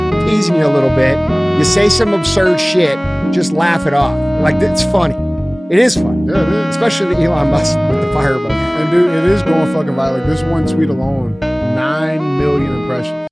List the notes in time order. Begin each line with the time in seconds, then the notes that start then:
Already playing: F#3 B3 D#4 F#4 A#4
0.10 F#1 E3 G#3 A#3 D#4 G#4
0.50 D#4
0.89 E1
1.27 F#2 E3 G#3 A#3 F#4 D#5
1.67 A#1
1.87 E1
2.06 E4
2.26 F#1
2.46 D#4
2.85 C#4
3.04 F#1
3.22 F#3 A#3 C#4 D#4
3.55 D#4
3.62 C#4
3.82 muted fingered electric bass stroke
4.01 B1 D#4
4.39 F#1 F#3 A#3 C#4 D#4
4.79 B1
5.18 D#2
5.38 F#1
5.95 D#2 F#3 A#3 C#4 D#4
6.33 C#2 E3 G#3 B3 C#4 D#4
7.13 B1 D#4
7.50 G#1 E3 G#3 B3 D#5
7.91 F#2 G#4
8.10 B1
8.49 C#2 E4
9.08 C#4
9.27 G#1
9.45 F#3 B3 C#4 D#4 A#4
9.78 C#4
9.85 B3
10.05 muted fingered electric bass stroke
10.24 F#1
10.62 G#2 F#3 B3 D#4 A#4
11.02 G#1
11.41 B1 D#4
11.61 G#2
12.19 F#4
12.39 D#2
12.57 F#1 E3 G#3 A#3 D#4 G#4
12.98 D#4